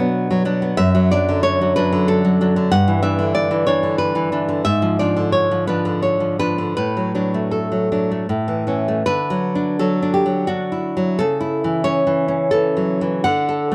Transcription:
Already playing: B2 F#3 D4
0.00 B3
0.31 F#3
0.45 F#3 D4
0.62 B3
0.77 F#2 E5
0.95 F#3
1.11 F#3 D4 D5
1.29 D3
1.43 C#5
1.62 F#3
1.76 F#3 D4 B4
1.92 D3
2.08 A4
2.25 F#3
2.41 F#3 D4
2.56 D3
2.71 G2 F#5
2.88 E3
3.03 E3 D4 E5
3.19 D3
3.35 D5
3.51 E3
3.67 E3 D4 C#5
3.83 D3
3.98 B4
4.15 E3
4.32 E3 D4
4.49 D3
4.65 G#2 E5
4.82 F3
4.99 F3 D4 D5
5.17 D3
5.32 C#5
5.51 F3
5.67 F3 D4 B4
5.85 D3
6.02 C#5
6.20 F3
6.39 F3 D4 B4
6.58 D3
6.77 A2 B4
6.97 F#3
7.15 F#3 D4
7.34 A3
7.51 A4
7.72 F#3
7.92 F#3 D4
8.11 A3
8.29 A2
8.48 E3
8.67 E3 C#4
8.88 A3
9.06 D3 B4
9.30 F#3
9.55 D4
9.79 F#3 A4
10.02 D4
10.14 G4
10.26 F#3
10.47 D4 F#4
10.72 E4
10.97 F#3
11.19 C#3 A4
11.41 E4
11.64 E3
11.84 C#4 C#5
12.07 E3
12.28 C#4
12.51 E3 A4
12.77 F#3
13.01 E3
13.24 D3 F#5
13.49 A4

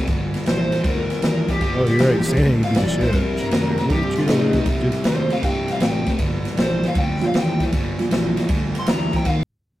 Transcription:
0.07 G1 G2 D3, kick, snare, ride
0.34 snare, ride
0.46 A#1 G2 E3 C5, snare, ride
0.72 G2 E3, snare, ride
0.84 D2 G2 D3, kick, snare, ride
0.88 A#4
1.10 snare, ride
1.22 D#2 G2 E3 A#4, snare, ride
1.48 G2 E3 G4, kick, snare, ride
1.61 G1 G2 D3 G4, kick, snare, ride
1.87 snare, ride
1.99 A#1 G2 E3, snare, ride
2.25 G2 E3, snare, ride
2.37 D2 G2 D3, kick, snare, ride
2.63 F5, snare, ride
2.75 B1 G2 E3 D5, snare, ride
3.01 G2 E3 C5, kick, snare, ride
3.13 C2 C3 G3 A#4, kick, snare, ride
3.38 snare, ride
3.51 D#2 C3 A3, snare, ride
3.77 C3 A3, snare, ride
3.90 G2 C3 G3 G4, kick, snare, ride
4.16 F4, snare, ride
4.28 A2 C3 A3 D#4, snare, ride
4.53 C3 A3, kick, snare, ride
4.66 C2 C3 G3, kick, snare, ride
4.92 snare, ride
5.04 D#2 C3 A3 C5, snare, ride
5.30 C3 A3 F5, snare, ride
5.43 G2 C3 G3 G5, kick, snare, ride
5.68 F5, snare, ride
5.80 A1 C3 A3 G5, snare, ride
6.06 C3 A3, kick, snare, ride
6.19 G1 G2 D3, kick, snare, ride
6.45 snare, ride
6.57 A#1 G2 E3 C5, snare, ride
6.83 G2 E3, snare, ride
6.88 F5
6.95 D2 G2 D3, kick, snare, ride
6.99 G5
7.20 F3 G3 A#3 D4 F4, snare, ride
7.27 F5
7.34 D#2 G2 E3, snare, ride
7.38 G5
7.60 G2 E3, kick, snare, ride
7.72 G1 G2 D3, kick, snare, ride
7.97 F3 G3 A#3 D4 F4, snare, ride
8.11 A#1 G2 E3, snare, ride
8.36 G2 E3, snare, ride
8.49 D2 G2 D3, kick, snare, ride
8.75 snare, ride
8.79 C6
8.86 D2 G2 E3 A#5, snare, ride
9.12 G2 E3, kick, snare, ride
9.16 G5
9.25 D#2 D#3 A#3 F5, kick, snare, ride

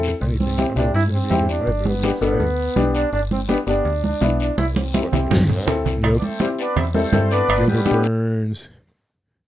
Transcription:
Already playing: E2 C4 E4 A4
0.03 short guiro
0.21 C2, high conga, long guiro
0.40 C4, high conga
0.58 C4 E4 G4, high conga, short guiro
0.76 C2 C4 D4 E4 G4, short guiro
0.94 G2 E4, high conga, long guiro
1.13 C4
1.30 E2 C4 E4 G4, high conga, short guiro
1.49 D4, short guiro
1.67 G1, high conga, long guiro
1.85 B3, high conga
2.03 B3 D4 G4, high conga, short guiro
2.21 G1 B3 D4 A4, short guiro
2.40 D2, high conga, long guiro
2.76 B1 B3 D4 G4, high conga, short guiro
2.95 D4, short guiro
3.13 G1 D4, high conga, long guiro
3.31 C4, high conga
3.48 B3 D4 G4, high conga, short guiro
3.66 G1 B3 D4 G4, short guiro
3.85 D2, high conga, long guiro
4.04 D4, high conga
4.21 B1 B3 D4 E4, high conga, short guiro
4.40 D4, short guiro
4.58 C2 E4, high conga, long guiro
4.76 C4, high conga
4.94 C4 E4 G4, high conga, short guiro
5.12 C2 C4 E4 G4, low conga, short guiro
5.31 G2, low conga, long guiro
5.49 low conga
5.67 D2 C4 E4 A4, low conga, short guiro
5.85 C2, low conga, short guiro
6.03 C2, cowbell, high conga, long guiro
6.17 B3 D4
6.22 A3 C4, high conga
6.40 G3 C4 E4 G4, high conga, short guiro
6.59 B3 D4, short guiro
6.76 E2 C4 E4, cowbell, high conga, low conga, long guiro
6.94 G3 A3 C4 E4 A4, high conga
7.13 G2 C4 E4 A4, high conga, low conga, short guiro
7.31 B3 D4, short guiro
7.49 G1, cowbell, high conga, long guiro
7.68 G3 B3, high conga
7.85 B3 D4 G4, high conga, short guiro
8.03 G3 B3, short guiro

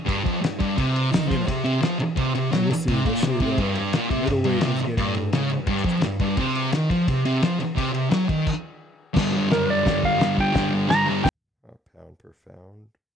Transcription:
0.06 G2, kick, ride
0.25 F2, kick, ride
0.42 G2, snare, ride
0.60 G2, kick, ride
0.77 C3, kick, ride
0.96 ride
1.12 D#3, snare, ride
1.29 F3, kick, ride
1.47 C3, kick, ride
1.64 C3, ride
1.82 F3, snare, ride
1.99 muted distorted electric guitar stroke, ride
2.16 C3, kick, ride
2.35 C3, ride
2.52 F#3, snare, ride
2.70 muted distorted electric guitar stroke, ride
2.88 C3, kick, ride
3.05 A#2, kick, ride
3.22 C3, snare, ride
3.40 C3, kick, ride
3.58 G2, kick, ride
3.75 ride
3.93 A#2, snare, ride
4.10 C3, kick, ride
4.27 G2, kick, ride
4.44 G2, ride
4.61 C3, snare, ride
4.80 muted distorted electric guitar stroke, ride
4.97 G2, kick, ride
5.14 G2, ride
5.33 C#3, snare, ride
5.50 muted distorted electric guitar stroke, ride
5.67 G2, kick, ride
5.84 F2, kick, ride
6.01 G2, snare, ride
6.20 G2, kick, ride
6.37 C3, kick, ride
6.55 ride
6.72 D#3, snare, ride
6.90 F3, kick, ride
7.08 C3, kick, ride
7.25 C3, ride
7.43 F3, snare, ride
7.60 muted distorted electric guitar stroke, ride
7.76 C3, kick, ride
7.93 C3, ride
8.11 F#3, snare, ride
8.29 D#3, kick, ride
8.47 kick, crash
9.14 G2 D3, kick, snare, crash
9.19 G3
9.32 G3
9.36 D3
9.49 G2 D3 A#4, snare, crash
9.54 G3
9.66 G3
9.70 D3 D5
9.84 G2 D3, kick, snare, crash
9.89 G3
10.03 F5, kick
10.18 G2 D3, snare, crash
10.23 G3
10.35 G3, kick
10.40 D3 G5
10.53 G2 D3, kick, snare, crash
10.58 G3
10.70 G3
10.75 D3
10.88 G2 D3 A#5, snare, crash
10.92 G3
11.06 G3
11.11 D3
11.24 G2 G5, kick, snare, crash

